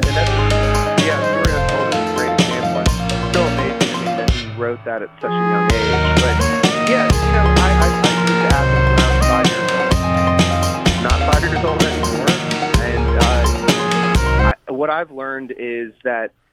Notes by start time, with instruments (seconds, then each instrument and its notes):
Already playing: steel-string acoustic guitar D#3
0.02 upright bass G#1, twelve-string acoustic guitar G#2 C#3 G#3 C#4 D#4 G#4, steel-string acoustic guitar G#2 G#4, five-string banjo C6, kick, crash, tambourine
0.15 five-string banjo D#5
0.26 steel-string acoustic guitar C#4, trumpet G4, five-string banjo C#5, ride
0.39 trumpet G#4, five-string banjo C6
0.50 steel-string acoustic guitar D#3 G#3, twelve-string acoustic guitar G#3 C#4 D#4 G#4, trumpet G#4, five-string banjo D#5, ride
0.63 five-string banjo C#5, tambourine
0.74 twelve-string acoustic guitar G#3 C#4 D#4 G#4, steel-string acoustic guitar C#4, five-string banjo C6, tambourine
0.86 five-string banjo D#5
0.97 steel-string acoustic guitar G#2, twelve-string acoustic guitar G#3 C#4 D#4, five-string banjo C#5, trumpet C#5, snare, ride, tambourine
1.10 five-string banjo C6, tambourine
1.21 steel-string acoustic guitar G2, trumpet C5, five-string banjo D#5, tambourine
1.33 five-string banjo C#5, trumpet C#5
1.44 upright bass F1, twelve-string acoustic guitar F2 C3 D#3 A3 C4 F4, steel-string acoustic guitar F2 A4, trumpet C5, kick, ride, tambourine
1.57 five-string banjo F5
1.68 steel-string acoustic guitar D#4, five-string banjo D#5, ride
1.80 five-string banjo C6
1.91 twelve-string acoustic guitar D#3 A3 C4 F4, steel-string acoustic guitar F3 A3, trumpet A4, five-string banjo F5, ride
2.07 tambourine
2.16 steel-string acoustic guitar D#4, five-string banjo C6, tambourine
2.28 five-string banjo F5
2.38 twelve-string acoustic guitar D#3 A3 C4 F4, steel-string acoustic guitar F3, five-string banjo D#5, snare, ride, tambourine
2.51 five-string banjo C6, tambourine
2.63 steel-string acoustic guitar A3, five-string banjo F5, tambourine
2.75 five-string banjo D#5
2.85 upright bass A#1, twelve-string acoustic guitar A#2 F3 A#3 C#4 F4, five-string banjo C6, kick, ride, tambourine
2.99 five-string banjo F5
3.09 five-string banjo C#5, ride
3.23 five-string banjo C6
3.33 twelve-string acoustic guitar F3 A#3 C#4 F4, five-string banjo F5, ride
3.46 five-string banjo C#5, tambourine
3.56 twelve-string acoustic guitar A#3 C#4 F4, five-string banjo C6
3.69 five-string banjo F5
3.80 twelve-string acoustic guitar F3 A#3 C#4 F4, five-string banjo C#5, snare, ride, tambourine
3.94 five-string banjo C6, tambourine
4.06 five-string banjo F5, tambourine
4.18 five-string banjo C#5
4.28 kick, crash
5.23 cello F3, trumpet G#4
5.70 upright bass D#2, twelve-string acoustic guitar D#3 A#3 D#4 F#4, cello F#3, trumpet A#4, five-string banjo C6, kick, crash, tambourine
5.81 five-string banjo A#5
5.93 five-string banjo F#5
6.05 five-string banjo C6
6.17 twelve-string acoustic guitar D#3 A#3 D#4 F#4, five-string banjo A#5, snare, ride
6.28 five-string banjo F#5, tambourine
6.40 cello A#3, twelve-string acoustic guitar A#3 D#4 F#4, trumpet C#5, five-string banjo C6, tambourine
6.52 five-string banjo A#5, tambourine
6.63 twelve-string acoustic guitar D#3 A#3 D#4 F#4, cello A#3, trumpet D#5, five-string banjo F#5, snare, ride
6.87 ride
6.99 five-string banjo F#5
7.09 upright bass C#2, twelve-string acoustic guitar C#3 F3 A#3 F4 G#4, cello F3, trumpet G#4, five-string banjo C6, kick, ride, tambourine
7.22 five-string banjo A#5
7.34 five-string banjo G#5
7.46 five-string banjo C6
7.56 twelve-string acoustic guitar F3 A#3 F4 G#4, five-string banjo A#5, snare, ride
7.70 five-string banjo G#5, tambourine
7.79 twelve-string acoustic guitar A#3 F4 G#4, five-string banjo C6, tambourine
7.94 five-string banjo A#5, tambourine
8.03 twelve-string acoustic guitar F3 A#3 F4 G#4, cello F3, trumpet A#4, five-string banjo G#5, snare, ride
8.17 five-string banjo C6
8.27 twelve-string acoustic guitar A#3 F4 G#4, ride
8.40 five-string banjo G#5
8.50 upright bass C2, twelve-string acoustic guitar C3 D#3 C4 D#4 F#4, cello F#3, trumpet C5, five-string banjo C6, kick, ride, tambourine
8.64 five-string banjo C6
8.76 five-string banjo F#5
8.87 five-string banjo C6
8.97 twelve-string acoustic guitar D#3 C4 D#4 F#4, five-string banjo C6, snare, ride
9.10 five-string banjo F#5, tambourine
9.21 cello C4, trumpet D#5, five-string banjo C6, tambourine
9.33 five-string banjo C6
9.44 twelve-string acoustic guitar D#3 C4 D#4 F#4, cello F#3, trumpet C5, five-string banjo F#5, snare, ride
9.68 twelve-string acoustic guitar C4 D#4 F#4, ride
9.80 five-string banjo F#5
9.91 twelve-string acoustic guitar F2 C3 D#3 G#3 C4 F4, upright bass F2, cello C4, trumpet D#5, five-string banjo C6, kick, ride, tambourine
10.03 five-string banjo G#5
10.14 five-string banjo F5, tambourine
10.27 five-string banjo C6
10.38 twelve-string acoustic guitar D#3 C4 F4, five-string banjo G#5, snare, ride
10.50 five-string banjo F5, tambourine
10.61 twelve-string acoustic guitar D#3 G#3 C4 F4, five-string banjo C6, tambourine
10.74 five-string banjo G#5
10.85 upright bass F2, twelve-string acoustic guitar D#3 G#3 C4 F4, five-string banjo F5, snare, ride, tambourine
10.97 five-string banjo C6
11.08 upright bass D#2, twelve-string acoustic guitar D#3 G#3 C4 F4, ride
11.21 five-string banjo F5
11.32 upright bass D#2, upright piano D#2 D#3 F#3 A#3 D#4 A#4, twelve-string acoustic guitar D#3 A#3 D#4 F#4, five-string banjo C6, kick, clap, ride, tambourine
11.44 five-string banjo A#5
11.56 upright piano F#3 A#3 D#4 F4, five-string banjo F#5
11.67 five-string banjo C6
11.79 twelve-string acoustic guitar D#3 A#3 D#4 F#4, upright piano F#3 A#3 D#4 A#4, five-string banjo A#5, snare, clap, ride
11.91 five-string banjo F#5, tambourine
12.03 upright piano F#3 A#3 D#4 A#4, twelve-string acoustic guitar A#3 D#4 F#4, five-string banjo C6, tambourine
12.15 five-string banjo A#5, tambourine
12.27 twelve-string acoustic guitar D#3 A#3 D#4 F#4, upright piano F#3 A#3 D#4 A#4, five-string banjo F#5, snare, clap, ride
12.50 upright piano F#3 A#3 D#4 F#4, twelve-string acoustic guitar A#3 D#4 F#4, ride
12.62 five-string banjo F#5
12.74 upright bass C#2, upright piano C#2 C#3 G#3 C#4 F4 A#4, twelve-string acoustic guitar C#3 F3 A#3 F4 G#4, five-string banjo C6, kick, clap, ride, tambourine
12.85 five-string banjo A#5
12.97 upright piano G#3 C#4 F4 A#4, five-string banjo G#5
13.08 five-string banjo C6
13.20 twelve-string acoustic guitar F3 A#3 F4 G#4, upright piano G#3 C#4 F4 A#4, five-string banjo A#5, snare, clap, ride
13.32 five-string banjo G#5, tambourine
13.44 upright piano G#3 C#4 F4 A#4, five-string banjo C6, tambourine
13.55 five-string banjo A#5, tambourine
13.62 cello F#3, trumpet A#4
13.67 cello F3, twelve-string acoustic guitar F3 A#3 F4 G#4, upright piano G#3 C#4 F4 A#4, trumpet G#4, five-string banjo G#5, snare, clap, ride
13.79 five-string banjo C6
13.91 upright piano G#3 C#4 F4 A#4, twelve-string acoustic guitar A#3 F4 G#4, ride
14.03 five-string banjo G#5
14.14 upright piano C2 C3 F#3 C4 D#4 C5, upright bass C2, twelve-string acoustic guitar C3 D#3 C4 D#4 F#4, cello F#3, trumpet A#4, five-string banjo C6, kick, clap, ride, tambourine
14.26 five-string banjo C6
14.37 upright piano F#3 C4 D#4 F#4, cello G#3, trumpet C5, five-string banjo F#5